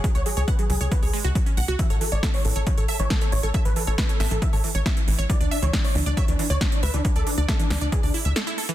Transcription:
<<
  \new Staff \with { instrumentName = "Supersaw synth" } { \time 4/4 \key a \major \tempo 4 = 137 gis'16 cis''16 gis'16 gis'16 b'16 gis'16 gis'16 gis'16 b'16 gis'16 r4. | e''16 a'16 a'16 d''16 a'16 cis''16 a'16 a'16 cis''16 a'16 a'16 cis''16 a'16 a'16 cis''16 a'16 | r16 b'16 a'16 a'16 b'16 a'16 a'16 a'16 e''16 a'16 r4. | d''16 d'16 d'16 cis''16 d'16 cis''16 d'16 d'16 cis''16 d'16 d'16 cis''16 d'16 d'16 b'16 d'16 |
d'16 a'16 d'16 d'16 a'16 d'16 d'16 d'16 gis'16 d'16 r4. | }
  \new Staff \with { instrumentName = "Synth pluck" } { \time 4/4 \key a \major fis16 cis''16 fis16 cis''16 fis''16 fis16 fis16 cis''16 fis16 cis''16 gis16 fis'16 fis16 cis'16 fis''16 fis'16 | e16 cis''16 e16 cis''16 e''16 e16 e16 cis''16 e16 cis''16 e''16 e16 e16 cis''16 e16 cis''16 | e''16 e16 e16 cis''16 e16 cis''16 e''16 e16 e16 cis''16 e16 cis''16 e''16 e16 e16 cis''16 | e16 d''16 e''16 e16 e16 d''16 e16 d''16 e''16 e16 e16 d''16 e16 d''16 e''16 e16 |
e16 d''16 e16 d''16 e''16 e16 e16 d''16 e16 d''16 e'16 e''16 a'16 e'16 a'16 e16 | }
  \new Staff \with { instrumentName = "Analog synth bass" } { \clef bass \time 4/4 \key a \major r16 cis,16 r16 cis,16 r8 cis,16 cis,16 r16 cis,16 r16 cis,16 r8 b,,16 cis,16 | r16 a,,16 r16 a,,16 r8 a,,16 a,,16 r16 a,,16 r16 a,,16 r8 a,,16 a,,16 | r16 a,,16 r16 a,,16 r8 a,,16 a,,16 r16 a,,16 r16 a,,16 r8 a,,16 a,,16 | r16 d,16 r16 d,16 r8 d,16 d,16 r16 d,16 r16 d,16 r8 d,16 d,16 |
r16 d,16 r16 d,16 r8 d,16 d,16 r16 d,16 r16 d,16 r4 | }
  \new DrumStaff \with { instrumentName = "Drums" } \drummode { \time 4/4 <hh bd>16 hh16 hho16 hh16 <hh bd>16 hh16 hho16 hh16 <hh bd>16 hho16 hho16 hh16 <hh bd>16 hh16 hho16 hh16 | <hh bd>16 hh16 hho16 hh16 <hh bd sn>16 hho16 hho16 hh16 <hh bd>16 hh16 hho16 hh16 <hh bd sn>16 hh16 hho16 hh16 | <hh bd>16 hh16 hho16 hh16 <hh bd sn>16 hh16 <hho sn>16 hh16 <hh bd>16 hho16 hho16 hh16 <hh bd sn>16 hh16 hho16 hh16 | <hh bd>16 hh16 hho16 hh16 <hh bd sn>16 hho16 hho16 hh16 <hh bd>16 hh16 hho16 hh16 <hh bd sn>16 hh16 hho16 hh16 |
<hh bd>16 hh16 hho16 hh16 <hh bd sn>16 hh16 <hho sn>16 hh16 <hh bd>16 hho16 hho16 hh16 <hh sn>16 hh16 hho16 hh16 | }
>>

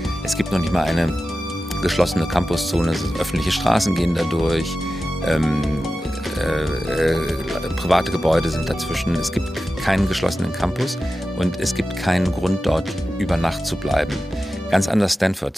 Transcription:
<<
  \new Staff \with { instrumentName = "Violin section" } { \time 4/4 \key b \minor \tempo 4 = 145 d'''8 e'''8 d'''4 d'''8 e'''8 d'''4 | d'''8 e'''8 d'''4 d'''8 e'''8 d'''8 cis'''8 | cis'''8 d'''8 cis'''4 cis'''8 d'''8 cis'''4 | cis'''8 d'''8 cis'''4 cis'''8 e'''8 d'''8 cis'''8 |
d'''8 e'''8 d'''4 d'''8 e'''8 d'''4 | d'''8 e'''8 d'''4 d'''8 e'''8 d'''8 cis'''8 | d''8 e''8 d''4 d''8 e''8 d''4 | d''8 e''8 d''4 d''8 e''8 d''8 cis''8 |
d''8 e''8 d''4 d''8 e''8 d''4 | }
  \new Staff \with { instrumentName = "Synth pluck" } { \time 4/4 \key b \minor r8 e''8 d''8 cis''8 e''2 | r8 d''8 fis''8 e''8 d''4 r4 | r8 fis''8 e''8 d''8 fis''2 | r8 e''8 fis''8 e''8 fis''4 r4 |
r8 e''8 d''8 cis''8 e''2 | r8 d''8 fis''8 e''8 d''4 r4 | r1 | r1 |
r1 | }
  \new Staff \with { instrumentName = "Ambient pad" } { \time 4/4 \key b \minor <g d' b'>1~ | <g d' b'>1 | <fis cis' ais'>1~ | <fis cis' ais'>1 |
<e b g'>1~ | <e b g'>1 | r1 | r1 |
r1 | }
  \new Staff \with { instrumentName = "Grand piano" } { \clef bass \time 4/4 \key b \minor g,8 d4 b8 d'8 b8 g8 d8 | g,8 d4 b8 d'8 b8 g8 d8 | fis,8 cis4 ais8 cis'8 ais8 fis8 cis8 | fis,8 cis4 ais8 cis'8 ais8 fis8 cis8 |
e,8 b,4 g8 b8 g8 e8 b,8 | e,8 b,4 g8 b8 g8 e8 b,8 | b,8 d4 b8 d'8 b8 fis8 d8 | b,8 d4 b8 d'8 b8 fis8 d8 |
g,8 d4 b8 d'8 b8 g8 d8 | }
  \new Staff \with { instrumentName = "808-style bass" } { \clef bass \time 4/4 \key b \minor g,,4 fis,,8 g,,4 d,4 g,16 d,16 | g,,4 g,16 g,,16 g,,8. g,16 g,8 g,16 g,,16 g,,8 | fis,,8. cis,8. fis,4 fis,,4 cis,16 fis,,16 | fis,,8. e,,16 r8 fis,,8 r8 cis,8 cis,16 fis,,16 fis,,8 |
e,,4 d,,8 e,,4 b,,4 e,16 b,,16 | e,,4 e,16 e,,16 e,,8. e,16 e,8 e,16 e,,16 e,,8 | b,,8. fis,8. b,4 b,,4 fis,16 b,,16 | b,,8. ais,,16 r8 b,,8 r8 fis,8 fis,16 b,,16 b,,8 |
g,,4 fis,,8 g,,4 d,4 g,16 d,16 | }
  \new DrumStaff \with { instrumentName = "Drums" } \drummode { \time 4/4 <hh bd>8. hh16 hh8 <hh bd>8 <hc sn>8 bd16 hh16 hh8 hh8 | hh8. hh16 r8 <hh bd ss>8 hh8 bd16 hh16 <hc sn>16 <hh bd>16 <hho ss sn>8 | <hh bd>8. hh16 hh8 <hh bd>8 <hc sn>8 bd16 hh16 hh8 hh8 | hh8. hh16 hh8 <hh bd>8 hh8 bd16 hh16 <hc sn>16 <hh bd>8. |
<hh bd>8. hh16 hh8 <hh bd>8 <hc sn>8 bd16 hh16 hh8 hh8 | hh8. hh16 r8 <hh bd ss>8 hh8 bd16 hh16 <hc sn>16 <hh bd>16 <hho ss sn>8 | <cymc hh bd>8. hh16 hh8 <hh bd>8 <hc sn>8 bd16 hh16 hh8 hh8 | hh8. hh16 hh8 <hh bd>8 hh8 bd16 hh16 <hc sn>16 <hh bd>8. |
<hh bd>8. hh16 hh8 <hh bd>8 <hc sn>8 bd16 hh16 hh8 hh8 | }
>>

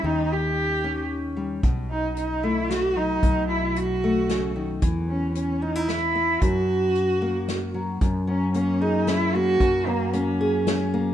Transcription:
<<
  \new Staff \with { instrumentName = "Cello" } { \time 3/4 \key fis \mixolydian \tempo 4 = 113 dis'8 g'4. r4 | r8 dis'8 dis'8 e'8 fis'8 dis'8~ | dis'8 e'8 fis'4. r8 | r8 cis'8 cis'8 dis'8 e'4 |
fis'2~ fis'8 r8 | r8 cis'8 cis'8 dis'8 e'8 fis'8~ | fis'8 ais8 cis'4. r8 | }
  \new Staff \with { instrumentName = "Steel-string acoustic guitar" } { \time 3/4 \key fis \mixolydian << { r4. cis'4. | r4. a4.~ | a4. a4. | r4. cis'16 e'4~ e'16 |
r4. ais4. | r4 ais8 gis'8 cis'8 ais8 | r4 ais8 gis'8 cis'8 ais8 | } \\ { dis2~ dis8 g8 | b,2~ b,8 fis8 | b,2 cis8 dis8 | e2~ e8 b8 |
fis,2~ fis,8 fis8 | fis,8 fis2~ fis8 | fis,8 fis2~ fis8 | } >> }
  \new Staff \with { instrumentName = "Fretless electric bass" } { \clef bass \time 3/4 \key fis \mixolydian dis,2. | b,,2. | b,,2. | e,2. |
fis,2. | fis,2. | fis,2. | }
  \new DrumStaff \with { instrumentName = "Drums" } \drummode { \time 3/4 r4 r4 r4 | <hh bd>4 hh4 <hh sn>4 | <hh bd>4 hh4 <hh sn>4 | <hh bd>4 hh4 <hh sn>4 |
<hh bd>4 hh4 <hh sn>4 | <hh bd>4 hh4 <hh sn>4 | <hh bd>4 hh4 <hh sn>4 | }
>>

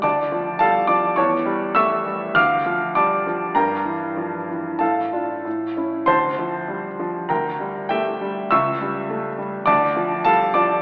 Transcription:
<<
  \new Staff \with { instrumentName = "Grand piano" } { \time 2/4 \key d \minor \tempo 4 = 101 <d'' a'' d'''>4 <a' f'' a''>8 <d'' d'''>8 | <cis'' a'' cis'''>4 <e'' cis''' e'''>4 | <f'' d''' f'''>4 <d'' a'' d'''>8 r8 | <bes' g'' bes''>2 |
<a' f'' a''>4. r8 | <c'' a'' c'''>2 | <bes' g'' bes''>4 <g' e'' g''>4 | <e'' cis''' e'''>2 |
<d'' a'' d'''>4 <a' f'' a''>8 <d'' d'''>8 | }
  \new Staff \with { instrumentName = "Grand piano" } { \clef bass \time 2/4 \key d \minor d,8 f8 g8 f8 | e,8 g8 a8 g8 | d,8 f8 g8 f8 | g,8 e8 f8 e8 |
a,8 <d' f'>8 a,8 <cis' e'>8 | d,8 f8 g8 f8 | d,8 g8 a8 g8 | cis,8 g8 a8 g8 |
d,8 f8 g8 f8 | }
>>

